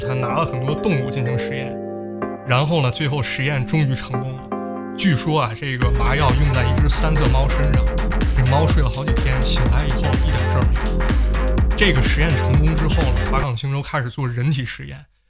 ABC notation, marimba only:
X:1
M:4/4
L:1/16
Q:"Swing 16ths" 1/4=125
K:Fdor
V:1 name="Marimba"
z6 A A z2 B B z4 | z16 | z16 | A z8 z2 B3 c z |
c z8 z2 B3 z2 | z16 | z16 |]